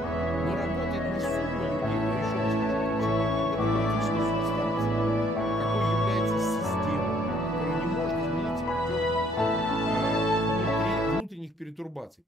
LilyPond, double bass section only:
\new Staff \with { instrumentName = "Double bass section" } { \clef bass \time 3/4 \key cis \minor \tempo 4 = 100 e,,4 e,,4 e,,4 | \key a \major a,,4 a,,4 a,,4 | a,,4 a,,4 a,,4 | a,,2 fis,,4 |
e,,2~ e,,8 r8 | a,,2. | }